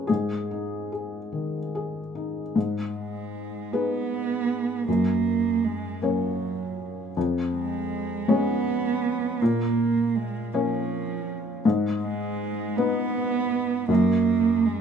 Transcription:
0.00 0.10 F3 soft
0.00 0.11 C#4 soft
0.00 0.07 G#4 soft
0.00 0.11 A#4 medium
0.00 0.11 B4 medium
0.07 2.52 G#2 soft
0.07 0.91 G#4 medium
0.51 1.16 D#4 soft
0.92 1.57 G#4 soft
1.32 1.98 D#3 soft
1.75 2.40 G#4 soft
2.15 2.55 D#4 soft
2.56 3.69 G#2 soft
2.95 3.73 G#3 medium
3.72 4.87 B3 medium
3.72 4.83 D#4 soft
3.72 4.84 G#4 soft
3.72 4.84 B4 soft
4.87 5.99 F#2 soft
4.87 5.65 A#3 medium
5.64 6.03 G#3 medium
6.01 7.16 F#3 medium
6.01 7.12 A#3 soft
6.01 7.12 C#4 soft
6.01 7.13 C#5 soft
7.17 8.26 F2 medium
7.53 8.30 G#3 medium
8.28 9.36 G#3 soft
8.28 9.42 B3 medium
8.28 9.36 C#4 soft
8.28 9.37 C#5 soft
9.41 10.50 A#2 medium
9.41 10.16 A#3 medium
10.15 10.54 G#3 medium
10.52 11.64 F3 medium
10.52 11.61 A#3 soft
10.52 11.61 C#4 soft
10.52 11.61 C#5 medium
11.65 12.74 G#2 medium
12.01 12.78 G#3 medium
12.77 13.89 B3 medium
12.77 13.86 B3 soft
12.77 13.86 D#4 soft
12.77 13.86 B4 soft
13.88 14.81 F#2 medium
13.88 14.67 A#3 medium
14.65 14.81 G#3 medium

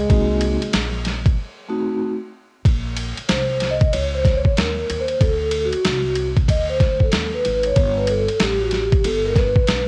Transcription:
0.00 1.07 G#3 medium
0.09 0.59 C2 loud
0.09 0.57 A#3 medium
0.09 0.58 C4 medium
0.09 0.58 D#4 medium
0.09 0.58 F#4 medium
0.09 kick loud
0.09 ride medium
0.41 ride medium
0.62 muted upright bass stroke soft
0.62 ride soft
0.73 1.34 A#1 medium
0.73 snare loud
0.73 hi-hat pedal medium
0.73 ride medium
1.05 snare soft
1.05 ride medium
1.26 kick loud
1.26 ride soft
1.69 2.09 A3 medium
1.69 2.09 C4 medium
1.69 2.09 D#4 medium
1.69 2.09 F#4 loud
2.65 3.15 A#1 loud
2.65 kick loud
2.65 ride medium
2.97 ride medium
3.18 muted upright bass stroke soft
3.18 ride soft
3.29 3.90 C2 medium
3.29 3.73 C5 medium
3.29 snare loud
3.29 hi-hat pedal medium
3.29 ride medium
3.60 snare soft
3.60 ride medium
3.71 3.93 D#5 loud
3.81 kick loud
3.81 ride soft
3.93 4.43 C#2 medium
3.93 4.15 C#5 loud
3.93 ride medium
4.14 4.36 C5 loud
4.25 kick loud
4.25 snare soft
4.25 ride medium
4.35 4.45 C#5 loud
4.45 muted upright bass stroke soft
4.45 kick medium
4.57 4.88 D#2 medium
4.57 5.01 A#4 medium
4.57 snare loud
4.57 hi-hat pedal soft
4.57 ride medium
4.90 5.20 D#2 medium
4.90 ride medium
5.00 5.22 C5 medium
5.08 ride soft
5.21 5.70 D2 loud
5.21 5.65 A4 loud
5.21 kick loud
5.21 ride medium
5.51 ride medium
5.65 6.24 F#4 loud
5.73 muted upright bass stroke soft
5.73 ride soft
5.85 6.46 C2 loud
5.85 snare loud
5.85 hi-hat pedal medium
5.85 ride medium
6.16 ride medium
6.37 kick medium
6.37 ride soft
6.48 7.09 D2 medium
6.48 6.59 D#5 loud
6.48 kick medium
6.48 ride loud
6.70 7.02 C5 loud
6.80 kick loud
6.80 snare soft
6.80 ride medium
7.00 7.34 A4 medium
7.00 kick medium
7.12 7.43 D#2 medium
7.12 snare loud
7.12 hi-hat pedal soft
7.12 ride medium
7.34 7.66 B4 medium
7.45 7.75 G#1 medium
7.45 ride medium
7.63 7.98 C#5 medium
7.63 ride soft
7.76 8.26 G1 loud
7.76 kick loud
7.76 ride medium
7.97 8.08 B4 medium
8.07 8.38 A4 medium
8.07 ride medium
8.28 muted upright bass stroke soft
8.28 ride soft
8.40 9.01 A1 medium
8.40 8.61 G4 medium
8.40 snare loud
8.40 hi-hat pedal medium
8.40 ride medium
8.61 8.73 F#4 medium
8.71 9.06 G4 medium
8.71 snare soft
8.71 ride medium
8.92 kick loud
8.92 ride soft
9.04 9.54 G1 loud
9.04 9.25 A4 medium
9.04 ride medium
9.25 9.30 A#4 loud
9.36 9.87 B4 loud
9.36 kick medium
9.36 snare soft
9.36 ride medium
9.56 muted upright bass stroke medium
9.56 kick medium
9.67 9.87 B1 medium
9.67 snare loud
9.67 hi-hat pedal medium
9.67 ride medium

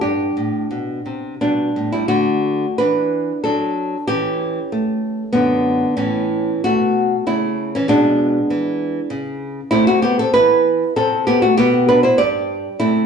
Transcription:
0.01 0.29 G2 medium
0.01 1.37 D4 medium
0.01 1.36 G4 medium
0.37 0.64 A2 medium
0.71 0.99 B2 medium
1.06 1.33 C3 soft
1.41 1.69 B2 medium
1.41 1.89 G3 medium
1.41 1.90 D4 medium
1.76 2.03 A2 soft
1.92 2.08 G3 medium
1.92 2.08 E4 medium
2.08 2.65 D3 medium
2.08 2.75 A3 medium
2.08 2.76 F#4 loud
2.78 3.31 E3 medium
2.78 3.41 D4 medium
2.78 3.41 B4 medium
3.44 3.95 F#3 medium
3.44 4.04 D4 medium
3.44 4.05 A4 medium
4.07 4.58 E3 medium
4.07 5.31 C#4 medium
4.07 5.30 G4 loud
4.72 5.22 A3 medium
5.33 5.84 F#2 medium
5.33 5.93 D3 medium
5.33 5.94 B3 medium
5.97 6.50 A2 medium
5.97 6.60 E3 medium
5.97 6.61 C#4 medium
6.64 7.15 B2 medium
6.64 7.23 A3 medium
6.64 7.24 F#4 loud
7.27 7.76 C#3 medium
7.27 7.70 A3 medium
7.27 7.71 E4 medium
7.75 7.89 E3 medium
7.75 7.89 C#4 medium
7.88 8.38 B2 medium
7.88 9.08 G#3 medium
7.88 9.08 D4 loud
8.50 8.99 E3 medium
9.10 9.60 C#3 medium
9.71 10.21 C3 medium
9.71 9.87 A3 medium
9.71 9.87 E4 loud
9.87 10.03 A3 medium
9.87 10.02 F#4 loud
10.02 10.18 B3 medium
10.02 10.18 G4 loud
10.19 10.34 C4 medium
10.19 10.33 A4 loud
10.34 10.83 E3 medium
10.34 10.92 E4 medium
10.34 10.93 B4 loud
10.96 11.46 C3 medium
10.96 11.25 C4 medium
10.96 11.26 A4 loud
11.27 11.42 B3 medium
11.27 11.42 G4 loud
11.42 11.57 A3 medium
11.42 11.57 F#4 loud
11.57 12.06 B2 medium
11.57 11.87 B3 loud
11.57 11.87 G4 loud
11.89 12.03 D4 medium
11.89 12.03 B4 loud
12.03 12.18 E4 medium
12.03 12.18 C5 loud
12.18 12.67 G2 medium
12.18 12.76 G4 medium
12.18 12.77 D5 loud
12.79 13.05 C3 medium
12.79 13.05 A3 medium
12.79 13.05 E4 loud

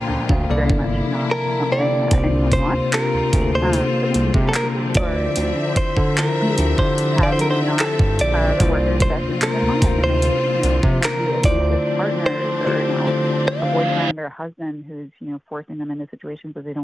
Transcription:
0.00 0.23 A#2 medium
0.00 2.08 D3 medium
0.00 2.08 F3 medium
0.00 0.23 A#3 medium
0.00 2.08 A#3 medium
0.00 0.23 D4 medium
0.00 0.48 F4 medium
0.00 0.23 A4 medium
0.00 0.27 C5 medium
0.00 0.27 G5 medium
0.00 0.51 A#5 medium
0.09 0.17 D2 soft
0.29 0.45 D2 medium
0.29 0.68 F5 medium
0.29 kick medium
0.49 0.71 C2 loud
0.49 1.51 C3 medium
0.49 1.51 A#3 medium
0.49 2.10 E4 medium
0.49 1.52 E4 medium
0.49 1.52 A4 medium
0.49 1.52 D5 medium
0.70 1.01 G1 medium
0.70 kick medium
1.31 1.72 A#4 medium
1.31 1.69 A5 medium
1.71 2.05 C3 medium
1.71 2.05 A#3 medium
1.71 2.05 E4 medium
1.71 2.05 A4 medium
1.71 2.53 D5 medium
1.71 2.06 D5 medium
1.71 2.09 G5 medium
2.11 2.59 C2 loud
2.11 2.79 C3 medium
2.11 8.56 D3 medium
2.11 4.92 A#3 medium
2.11 2.80 A#3 medium
2.11 11.39 C4 medium
2.11 2.80 D4 medium
2.11 2.19 E4 medium
2.11 4.92 F4 medium
2.11 2.80 C5 medium
2.11 kick loud
2.11 closed hi-hat medium
2.19 2.83 F4 medium
2.52 2.93 C5 medium
2.52 kick medium
2.52 closed hi-hat medium
2.73 2.81 D2 soft
2.92 3.27 C3 medium
2.92 3.27 A#3 medium
2.92 3.27 D4 medium
2.92 3.27 F4 medium
2.92 3.27 G4 medium
2.92 3.55 A#4 medium
2.92 clap loud
2.92 closed hi-hat medium
3.13 3.21 D2 soft
3.33 3.81 D2 medium
3.33 4.69 C3 medium
3.33 4.69 A#3 medium
3.33 4.69 D4 medium
3.33 4.69 F4 medium
3.33 3.40 G#4 medium
3.33 kick medium
3.33 closed hi-hat medium
3.41 4.73 A4 medium
3.55 4.31 C5 medium
3.73 closed hi-hat medium
4.14 4.30 C2 medium
4.14 closed hi-hat medium
4.34 4.50 C3 loud
4.34 kick medium
4.49 4.55 A4 medium
4.54 4.67 A#4 medium
4.54 clap loud
4.54 closed hi-hat medium
4.95 5.27 D2 medium
4.95 5.97 D3 medium
4.95 8.57 F3 medium
4.95 5.97 D4 medium
4.95 5.97 E4 medium
4.95 5.98 F4 medium
4.95 5.02 B4 medium
4.95 5.77 D5 medium
4.95 8.57 E5 medium
4.95 kick loud
4.95 closed hi-hat medium
5.03 6.01 C5 medium
5.36 5.52 D2 medium
5.36 closed hi-hat medium
5.76 5.84 D3 soft
5.76 6.18 C5 medium
5.76 kick medium
5.76 closed hi-hat medium
5.97 6.28 D3 loud
5.97 kick medium
6.17 6.51 D3 medium
6.17 6.51 D4 medium
6.17 6.51 E4 medium
6.17 6.52 F4 medium
6.17 6.78 A#4 medium
6.17 6.52 C5 medium
6.17 clap loud
6.17 closed hi-hat medium
6.58 6.74 D2 medium
6.58 7.93 D3 medium
6.58 7.93 D4 medium
6.58 7.94 E4 medium
6.58 7.94 F4 medium
6.58 7.94 G4 medium
6.58 closed hi-hat medium
6.78 7.75 D3 medium
6.78 7.20 C5 medium
6.78 kick medium
6.98 closed hi-hat medium
7.18 kick medium
7.23 7.32 D5 medium
7.32 7.41 C5 medium
7.39 7.50 A#4 medium
7.39 closed hi-hat medium
7.50 7.59 C5 medium
7.79 8.22 A4 medium
7.79 clap loud
7.79 closed hi-hat medium
7.99 8.21 G2 medium
7.99 kick loud
8.19 8.52 A#1 medium
8.19 8.97 D5 loud
8.19 closed hi-hat medium
8.60 9.08 C2 loud
8.60 9.28 C3 medium
8.60 14.11 D3 medium
8.60 11.41 A#3 medium
8.60 9.28 A#3 medium
8.60 9.28 D4 medium
8.60 11.41 F4 medium
8.60 9.29 F4 medium
8.60 9.29 C5 medium
8.60 kick loud
8.60 closed hi-hat medium
9.00 9.13 C5 medium
9.00 kick medium
9.00 closed hi-hat medium
9.21 9.29 D2 soft
9.41 9.75 C3 medium
9.41 9.75 A#3 medium
9.41 9.76 D4 medium
9.41 9.76 F4 medium
9.41 10.03 A#4 medium
9.41 9.76 C5 medium
9.41 clap loud
9.41 closed hi-hat medium
9.62 9.70 D2 soft
9.82 10.30 D2 medium
9.82 11.17 C3 medium
9.82 11.18 A#3 medium
9.82 11.18 D4 medium
9.82 9.89 E4 medium
9.82 11.18 C5 medium
9.82 kick medium
9.82 closed hi-hat medium
9.89 11.21 F4 medium
10.04 10.80 C5 medium
10.22 closed hi-hat medium
10.63 10.79 C2 medium
10.63 closed hi-hat medium
10.83 10.99 C3 loud
10.83 kick medium
11.03 11.45 A#4 medium
11.03 clap loud
11.03 closed hi-hat medium
11.43 11.76 D2 medium
11.43 12.46 D3 medium
11.43 14.11 F3 medium
11.43 12.46 A3 medium
11.43 14.11 C4 medium
11.43 14.11 D4 medium
11.43 12.46 E4 medium
11.43 12.46 F4 medium
11.43 12.47 C5 medium
11.43 12.26 D5 loud
11.43 kick loud
11.43 closed hi-hat medium
12.26 13.47 C5 medium
12.66 13.00 D3 medium
12.66 13.00 A3 medium
12.66 13.00 E4 medium
12.66 13.00 F4 medium
12.66 13.00 G4 medium
13.06 14.11 D3 medium
13.06 14.11 A3 medium
13.06 14.11 D4 medium
13.06 14.11 F4 medium
13.06 14.11 C5 medium
13.46 14.11 F5 loud
13.46 reverse cymbal medium

